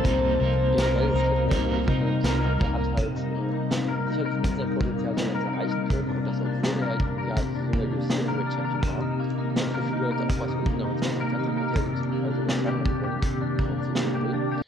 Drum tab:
HH |x-x-x-x-|x-x-x-x-|x-x-x-x-|x-x-x-x-|
TB |--x---x-|--------|--------|--------|
SD |--o---o-|--o---o-|--o---o-|--o---o-|
BD |o---oo-o|o---oo--|o--ooo--|o---oo--|

HH |x-x-x-x-|
TB |--------|
SD |--o---o-|
BD |o--ooo--|